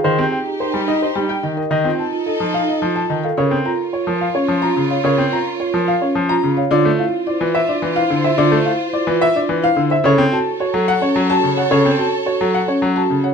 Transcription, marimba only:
\new Staff \with { instrumentName = "Marimba" } { \time 3/4 \key f \minor \tempo 4 = 108 r16 g'16 r16 g'16 bes'16 r16 ees'16 r16 g'16 r16 ees''16 bes'16 | r16 f'16 r16 f'16 a'16 r16 ees'16 r16 f'16 r16 ees''16 a'16 | \key bes \minor bes'16 r16 f'16 r16 f'16 bes'16 r16 des'16 r16 f'16 r16 des''16 | bes'16 r16 f'16 r16 f'16 bes'16 r16 des'16 r16 f'16 r16 des''16 |
f'16 r16 e'16 r16 e'16 f'16 r16 d'16 r16 e'16 r16 c''16 | f'16 r16 e'16 r16 e'16 f'16 r16 d'16 r16 e'16 r16 c''16 | a'16 r16 ges'16 r16 ges'16 a'16 r16 des'16 r16 ges'16 r16 des''16 | a'16 r16 ges'16 r16 ges'16 a'16 r16 des'16 r16 ges'16 r16 des''16 | }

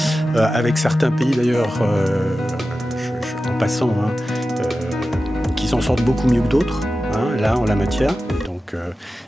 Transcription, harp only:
\new Staff \with { instrumentName = "Harp" } { \time 4/4 \key ces \lydian \tempo 4 = 142 <ees bes>8 ees4 ees8 ees4. bes8 | b8 b4 b8 b4. dis'8 | b8 b4 b8 b4. dis'8 | ces'8 ces'4 ces'8 ces'4. aes'8 |
ces'8 ces'4 ces'8 ces'4. aes'8 | }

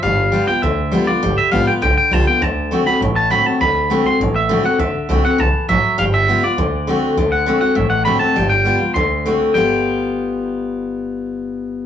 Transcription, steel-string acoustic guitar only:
\new Staff \with { instrumentName = "Steel-string acoustic guitar" } { \time 4/4 \key g \mixolydian \tempo 4 = 202 << { r4 <g b f'>8 <b f'>8 r4 <g b f'>8 <b f'>8 | r4 <g b f'>8 <b f'>8 r4 <g b f'>8 <b f'>8 | r4 <d a c' fis'>8 <c' fis'>8 r4 <d a c' fis'>8 <c' fis'>8 | r4 <d a c' fis'>8 <c' fis'>8 r4 <d a c' fis'>8 <c' fis'>8 |
r4 <d a c' fis'>8 <c' fis'>8 r2 | r4 <g b f'>8 <b f'>8 r4 <d a c' fis'>4 | r4 <d a c' fis'>8 <c' fis'>8 r4 <d a c' fis'>8 <c' fis'>8 | r4 <g b f'>8 <b f'>8 r4 <d a c' fis'>4 |
<g b f'>1~ | <g b f'>1 | } \\ { g2 d2 | g2 d2 | d2 a,2 | d2 a,2 |
d2 e4 fis4 | g2 d2 | d2 a,2 | g2 d2 |
r1 | r1 | } >> }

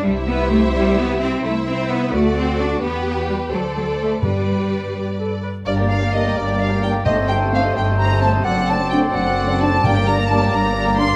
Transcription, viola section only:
\new Staff \with { instrumentName = "Viola section" } { \time 6/8 \key g \major \tempo 4. = 86 <g' c''>2. | <e' c''>4. <fis' a'>4. | <g' b'>4. <a' c''>4. | <g' b'>4. g'8 a'8 b'8 |
\key g \minor <g d'>16 bes16 <g d'>16 bes16 <g d'>16 bes16 <g d'>16 bes16 <g d'>16 bes16 <g d'>16 bes16 | <a ees'>16 <c' g'>16 <a ees'>16 <c' g'>16 <a ees'>16 <c' g'>16 <a ees'>16 <c' g'>16 <a ees'>16 <c' g'>16 <a ees'>16 <c' g'>16 | <a d'>16 <c' fis'>16 <a d'>16 <c' fis'>16 <a d'>16 <c' fis'>16 <a d'>16 <c' fis'>16 <a d'>16 <c' fis'>16 <a d'>16 <c' fis'>16 | <g d'>16 bes16 <g d'>16 bes16 <g d'>16 bes16 <g d'>16 bes16 <g d'>16 bes16 <g d'>16 bes16 | }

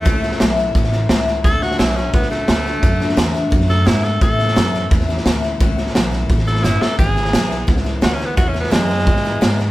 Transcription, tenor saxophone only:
\new Staff \with { instrumentName = "Tenor saxophone" } { \time 4/4 \key a \major \tempo 4 = 173 a4. r2 r8 | a'8 fis'8 e'8 cis'8 b8 a4.~ | a4. r4 a'8 e'8 a'8 | a'2 r2 |
r2 r8 a'8 e'8 a'8 | gis'2 r4 \tuplet 3/2 { fis'8 cis'8 b8 } | \tuplet 3/2 { fis'8 cis'8 b8 } gis2. | }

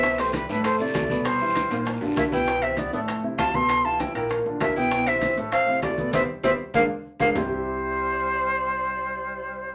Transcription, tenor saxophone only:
\new Staff \with { instrumentName = "Tenor saxophone" } { \time 4/4 \key c \major \tempo 4 = 197 c'8 a8 g8 g8 a8 a4. | g2 r4 bes8 e'8~ | e'8 c'8 b8 b8 r4 f'8 g'8~ | g'8 f'8 e'8 e'8 r4 bes8 e'8~ |
e'8 c'4 r8 c'4 a4 | c'8 r8 c'8 r8 bes8 r4 bes8 | g1~ | g1 | }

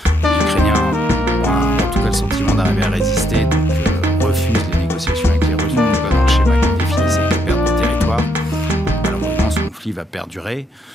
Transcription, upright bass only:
\new Staff \with { instrumentName = "Upright bass" } { \clef bass \time 4/4 \key ees \major \tempo 4 = 174 ees,4. ees,4. bes,,4~ | bes,,4. a,,4 a,,8 aes,,4~ | aes,,4. ees,4. f,4~ | f,4. fes,4 e,8 ees,4~ |
ees,4. c,4. f,4~ | f,4. bes,,4. ees,4~ | ees,4. bes,,4. ees,4 | }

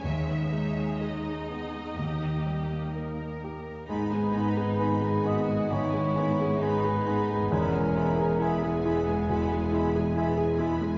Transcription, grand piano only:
\new Staff \with { instrumentName = "Grand piano" } { \time 4/4 \key gis \minor \tempo 4 = 66 dis,8 gis8 gis'8 b8 dis,8 g8 ais'8 g'8 | gis,16 gis16 b16 gis'16 b'16 gis'16 b16 gis16 dis16 gis16 b16 gis'16 b'16 gis'16 b16 gis16 | e,16 gis16 e'16 gis'16 e''16 gis'16 e'16 gis16 b,16 gis16 e'16 gis'16 e''16 gis'16 e'16 gis16 | }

